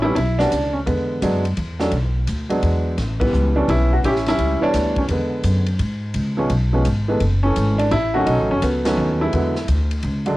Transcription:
Already playing: A1
0.02 G3 B3 C#4 E4
0.15 B1 E4, kick, ride
0.39 G3 B3 C#4 D4 F#4, snare
0.51 C#2, kick, hi-hat pedal, ride
0.73 C#4
0.86 E2 D3 G#3 B3, kick, ride
1.22 F#2 F#3 G#3 B3 D4, kick, hi-hat pedal, ride
1.45 ride
1.57 E2, kick, ride
1.79 F#3 A3 C#4 D4, snare
1.91 B1, kick, ride
2.27 D2, kick, hi-hat pedal, ride
2.49 F#3 G#3 B3 D4, ride
2.63 E2, kick, ride
2.98 A1, kick, snare, ride
3.20 E3 G3 B3, kick, ride
3.33 C#2, hi-hat pedal
3.56 E3 G3 B3 C#4 D4
3.68 B1 E4, kick, ride
3.93 F#4
4.04 A1 C#4 E4 G4, kick, ride
4.16 snare
4.26 G3 C#4 E4, snare, ride
4.39 C#2, kick, ride
4.61 E3 G3 B3 D4 C#5, muted upright bass stroke
4.74 D2, kick, snare, hi-hat pedal, ride
4.96 C#4, kick, ride
5.09 E2 D3 G#3 B3, kick, ride
5.43 F#2, kick, hi-hat pedal, ride
5.66 ride
5.79 G#2, kick, ride
6.14 C#2, kick, ride
6.37 F3 G#3 B3 C#4
6.50 B1, kick, ride
6.73 F3 G#3 B3 C#4
6.85 G#1, kick, hi-hat pedal, ride
7.08 E3 G#3 A3 B3
7.20 F#1, kick, ride
7.43 E3 A3 C#4
7.56 G#1, kick, hi-hat pedal, ride
7.78 D4, ride
7.91 A1 E4, kick, ride
8.14 D#3 F#3 A3 C#4 F#4
8.26 B1 F#3 A3 D#4, kick, ride
8.39 A1
8.51 F#1 C#4
8.62 C#2 B3, kick, hi-hat pedal, ride
8.85 D#3 F#3 A3 B3 C#4, snare, ride
8.97 D#2
9.21 G#3 B3 E4
9.33 E2 D3 F#3 G#3 B3, kick, ride
9.55 snare
9.68 D2, kick, hi-hat pedal, ride
9.91 ride
10.02 C#2, kick, ride
10.26 D3 F#3 G#3 D4, ride

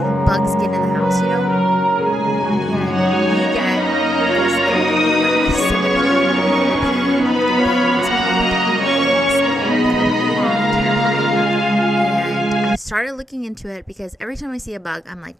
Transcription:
Already playing: C#4
0.01 F#2 F#3 G#3 A#4 A#5
0.29 F#2 C#3
0.37 F#2
0.45 F#2
0.52 F#2 C#4
0.62 F#2
0.71 F#2
0.76 F#4
0.80 F#2
0.87 F#2
0.95 F#2 F#3 A#4 B4 C#5 A#5
1.00 A#4
1.12 F#2
1.20 F#2 F#4
1.29 F#2
1.38 F#2
1.47 F#2 A#4
1.56 F#2
1.65 F#2
1.73 F#2 F#4
1.82 F#2
1.90 F#2
1.97 F#2 G#3 C#4 G#4 A#4 C#5 G#5
2.08 F#2
2.17 F#2
2.22 F#2 C#3
2.33 F#2
2.42 F#2 C#4 F#4
2.50 F#2
2.58 F#2
2.66 F#2 C#3
2.72 F#2 C#4
2.81 F#4 A#4
2.88 F#1 F#2 F#3 D#4 F#4 C#5 F#5
3.12 G#3 G#5
3.34 A#3 A#5
3.56 B3 B5
3.78 A#3 C#4 D#4 D#5 A#5
4.23 F4 C#5
4.70 A#3 D#4 F#4 A#4 D#6
5.13 B4
5.37 F#2
5.42 C#4 F4
5.50 B4
5.56 B3 C#4 G#4 C#5 C#6
5.97 F4
6.36 D#4 A#4
6.76 C#4 G#4
7.18 B3 D#4 B4 B5
7.58 F4 C#5
7.83 F#2
7.88 C#4
7.92 F#4
7.97 F#1 A#3 A#4 F#5
8.01 A#3 F#4 A#5
8.42 F#4 D#5
8.81 A#3 C#4 C#5 C#6
9.44 B2 A#3 A#5
9.51 D#4
9.56 G#4
9.62 B1 G#3 B3 D#4 D#5 B5
10.29 C#3
10.34 C#4
10.39 F4
10.43 G#4 F5 A#5
10.48 C#2 G#3 A#3 F4
11.36 G#3 G#5
12.27 G#3 G#5

